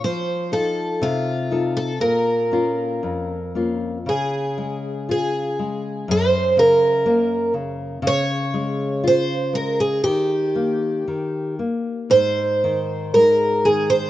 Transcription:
<<
  \new Staff \with { instrumentName = "Twelve-string acoustic guitar" } { \time 2/4 \key bes \minor \tempo 4 = 60 c''8 a'8 f'8. a'16 | bes'4. r8 | \key des \major aes'4 aes'4 | c''8 bes'4 r8 |
des''4 c''8 bes'16 aes'16 | g'4. r8 | c''4 bes'8 aes'16 c''16 | }
  \new Staff \with { instrumentName = "Nylon-string guitar" } { \clef bass \time 2/4 \key bes \minor f8 <ees' f' a'>8 c8 <ees' f' a'>8 | bes,8 <bes des' f'>8 f,8 <bes des' f'>8 | \key des \major des8 aes8 f'8 aes8 | ges,8 des8 bes8 des8 |
des8 aes8 f'8 aes8 | ees8 bes8 ees8 bes8 | aes,8 ees8 aes8 ees8 | }
>>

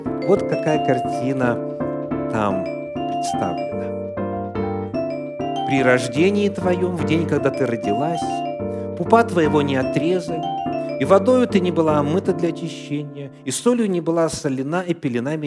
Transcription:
<<
  \new Staff \with { instrumentName = "Vibraphone" } { \time 4/4 \key d \minor \tempo 4 = 196 r8 c''4 e''8 f''4. d''8~ | d''2. r4 | e''8 d''4 f''8 f''8 g''8 f''8 d''8~ | d''4. r2 r8 |
e''8 d''4 f''8 g''8 f''8 e''8 d''8~ | d''4. r2 r8 | e''8 d''4 f''4 g''8 f''8 d''8~ | d''4. r2 r8 |
e''8 d''4 f''8 g''8 f''8 e''8 d''8~ | d''4. r2 r8 | r1 | r1 | }
  \new Staff \with { instrumentName = "Grand piano" } { \time 4/4 \key d \minor << { r1 | r2. d''8 a''8 | r1 | r4. d''8 f''4 g''4 |
r1 | r1 | r1 | r1 |
r1 | r1 | r1 | r1 | } \\ { <d c' e' f' a'>8. r16 <d c' e' f' a'>4 r16 <d c' e' f' a'>8. r16 <d c' e' f' a'>8. | r8 <d c' e' f' a'>4 r16 <d c' e' f' c''>8. r16 <d c' e' f' a'>8. r8 | <d c' e' f'>4 r8 <d c' e' f'>4 r16 <d c' e' f'>8. r8 | <g, bes f' a'>4 r8 <g, bes f' c''>4 r16 <g, bes f' a'>8. r8 |
<d c' e' f'>4 r8 <d c' e' g'>4 r16 <d c' e' f'>8. r8 | <g, bes f' a'>4 r8 <g, bes f' bes'>4 r16 <g, bes f' a'>8. r8 | <d c' e' f'>4 r8 <d c' e' f'>4 r16 <d c' e' f'>8. r8 | <g, bes f' a'>4 r8 <g, bes f' a'>4 r16 <g, bes f' bes'>8. r8 |
<d c' e' f'>4 r8 <d c' e' f'>4 r16 <d c' e' f'>8. r8 | <g, bes f' a'>4 r8 <g, bes f' a'>4 r16 <g, bes f' a'>8. r8 | <d c' e' f'>1~ | <d c' e' f'>1 | } >> }
>>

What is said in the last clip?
Вот какая картина там представлена. при рождении твоем, в день, когда ты родилась, пупа твоего не отрезали, и водою ты не была омыта для очищения, и солью не была солена, и пеленами